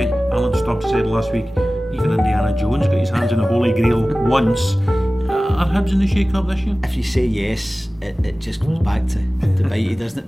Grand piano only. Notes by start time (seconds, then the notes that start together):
0.12 C#5
0.32 B4
0.53 A4
0.84 G4
0.94 A4
1.15 C#5
1.57 B4
1.98 A4
2.18 F#5
2.39 D5
2.81 C#5
3.22 D5
3.43 C#5
3.63 B4
3.84 A4
4.15 G4
4.25 A4
4.46 B4
4.88 A4
5.29 G4